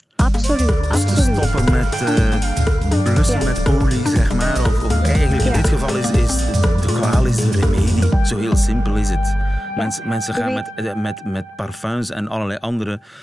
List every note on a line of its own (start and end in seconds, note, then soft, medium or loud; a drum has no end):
0.19 0.54 G1 loud
0.19 0.32 G3 medium
0.19 kick loud
0.19 closed hi-hat medium
0.19 shaker medium
0.34 0.39 A#3 medium
0.34 closed hi-hat soft
0.34 djembe slap medium
0.34 shaker soft
0.44 0.95 D5 loud
0.44 open hi-hat loud
0.59 0.95 D2 loud
0.59 closed hi-hat soft
0.59 shaker medium
0.69 0.82 D3 loud
0.69 kick loud
0.69 cross-stick loud
0.69 closed hi-hat medium
0.69 djembe tone medium
0.69 shaker medium
0.83 closed hi-hat soft
0.83 shaker soft
0.93 1.40 G2 medium
0.93 1.02 D4 medium
0.93 1.20 F5 loud
0.93 open hi-hat medium
0.93 djembe tone medium
1.08 1.17 G3 medium
1.08 closed hi-hat soft
1.08 shaker medium
1.18 1.32 F3 medium
1.18 1.45 G5 loud
1.18 kick loud
1.18 closed hi-hat medium
1.18 shaker medium
1.34 shaker soft
1.42 1.55 F1 loud
1.42 1.92 F5 loud
1.42 open hi-hat loud
1.42 djembe bass loud
1.57 1.76 D1 loud
1.57 closed hi-hat soft
1.57 djembe slap medium
1.57 djembe bass loud
1.57 shaker medium
1.68 1.81 D3 loud
1.68 kick loud
1.68 cross-stick loud
1.68 closed hi-hat medium
1.68 shaker medium
1.82 1.90 G1 loud
1.82 shaker soft
1.92 2.44 G5 loud
1.92 open hi-hat medium
1.92 djembe slap loud
1.92 djembe tone medium
2.07 2.16 D4 loud
2.07 closed hi-hat soft
2.07 shaker medium
2.17 2.52 G1 medium
2.17 2.31 G3 medium
2.17 kick loud
2.17 closed hi-hat medium
2.17 djembe bass medium
2.17 shaker medium
2.32 2.38 A#3 medium
2.32 closed hi-hat soft
2.32 djembe slap medium
2.32 shaker soft
2.42 2.94 F5 loud
2.42 open hi-hat loud
2.57 2.93 D2 loud
2.57 closed hi-hat soft
2.57 mid tom medium
2.57 shaker medium
2.67 2.80 D3 loud
2.67 kick loud
2.67 cross-stick loud
2.67 closed hi-hat medium
2.67 djembe tone medium
2.67 shaker medium
2.81 closed hi-hat soft
2.81 shaker soft
2.91 3.38 G2 loud
2.91 3.00 D4 medium
2.91 3.16 D5 medium
2.91 open hi-hat medium
2.91 djembe tone loud
3.06 3.16 G3 medium
3.06 closed hi-hat soft
3.06 shaker medium
3.16 3.30 F3 medium
3.16 3.87 D5 medium
3.16 kick loud
3.16 closed hi-hat medium
3.16 djembe tone medium
3.16 shaker medium
3.32 shaker soft
3.41 3.53 F1 medium
3.41 open hi-hat medium
3.41 djembe tone medium
3.55 3.75 D1 loud
3.55 closed hi-hat soft
3.55 shaker medium
3.66 3.79 D3 loud
3.66 kick loud
3.66 cross-stick loud
3.66 closed hi-hat medium
3.66 shaker medium
3.80 3.89 G1 loud
3.80 kick medium
3.80 djembe slap medium
3.80 shaker soft
3.91 mid tom medium
3.91 open hi-hat medium
4.06 4.15 D4 loud
4.06 closed hi-hat soft
4.06 shaker medium
4.16 4.50 D#1 loud
4.16 4.29 D#3 medium
4.16 kick loud
4.16 closed hi-hat medium
4.16 low conga loud
4.16 shaker medium
4.30 4.36 G3 medium
4.30 closed hi-hat soft
4.30 djembe slap medium
4.30 shaker soft
4.41 4.87 D#5 loud
4.41 open hi-hat medium
4.55 4.92 A#1 loud
4.55 closed hi-hat soft
4.55 shaker medium
4.65 4.79 A#2 loud
4.65 kick loud
4.65 cross-stick loud
4.65 closed hi-hat medium
4.65 djembe tone medium
4.65 shaker medium
4.80 closed hi-hat soft
4.80 shaker soft
4.90 5.36 D#2 loud
4.90 4.98 A#3 medium
4.90 5.17 F5 loud
4.90 open hi-hat medium
4.90 djembe tone loud
4.90 high conga medium
5.05 5.14 D#3 medium
5.05 closed hi-hat soft
5.05 shaker medium
5.15 5.28 D3 medium
5.15 5.89 G5 loud
5.15 kick loud
5.15 closed hi-hat medium
5.15 low conga medium
5.15 shaker medium
5.29 high conga loud
5.29 shaker soft
5.39 5.51 A#1 medium
5.39 open hi-hat medium
5.39 djembe bass medium
5.39 low conga loud
5.54 5.73 A#1 loud
5.54 closed hi-hat soft
5.54 djembe slap medium
5.54 djembe bass medium
5.54 shaker medium
5.64 5.78 A#2 loud
5.64 kick loud
5.64 cross-stick loud
5.64 closed hi-hat medium
5.64 high conga loud
5.64 low conga medium
5.64 shaker medium
5.79 5.87 D#1 loud
5.79 shaker soft
5.88 6.12 D5 medium
5.88 open hi-hat medium
5.88 djembe slap loud
5.88 djembe tone medium
5.88 high conga medium
6.04 6.13 A#3 loud
6.04 closed hi-hat soft
6.04 high conga loud
6.04 shaker medium
6.14 6.49 A#1 loud
6.14 6.27 A#3 medium
6.14 7.59 D5 loud
6.14 kick loud
6.14 closed hi-hat medium
6.14 low conga loud
6.14 djembe bass medium
6.14 shaker medium
6.29 6.34 C4 medium
6.29 closed hi-hat soft
6.29 djembe slap medium
6.29 shaker soft
6.39 open hi-hat medium
6.53 6.90 F2 loud
6.53 closed hi-hat soft
6.53 mid tom medium
6.53 shaker medium
6.63 6.77 F3 loud
6.63 kick loud
6.63 cross-stick loud
6.63 closed hi-hat medium
6.63 djembe tone medium
6.63 shaker medium
6.78 closed hi-hat soft
6.78 shaker soft
6.88 7.54 A#2 loud
6.88 6.96 F4 medium
6.88 open hi-hat medium
6.88 high conga medium
6.88 djembe tone loud
7.03 7.12 A#3 medium
7.03 closed hi-hat soft
7.03 shaker medium
7.13 7.26 G3 medium
7.13 kick loud
7.13 closed hi-hat medium
7.13 djembe tone loud
7.13 high conga medium
7.13 low conga medium
7.13 shaker medium
7.28 shaker soft
7.38 open hi-hat medium
7.38 high conga medium
7.38 djembe tone medium
7.52 8.09 F2 medium
7.52 closed hi-hat soft
7.52 shaker medium
7.62 7.76 A#3 loud
7.62 kick loud
7.62 cross-stick loud
7.62 closed hi-hat medium
7.62 shaker medium
7.77 kick medium
7.77 djembe slap medium
7.77 high conga medium
7.77 low conga loud
7.77 shaker soft
7.88 mid tom medium
7.88 open hi-hat medium
7.88 low conga medium
8.02 8.12 A#4 medium
8.02 closed hi-hat soft
8.02 shaker medium
8.12 8.28 G1 medium
8.12 8.28 G3 medium
8.12 8.28 G5 medium
8.12 kick loud
8.52 9.57 G1 medium
8.52 8.64 G3 medium
8.52 11.91 G5 loud
8.52 kick loud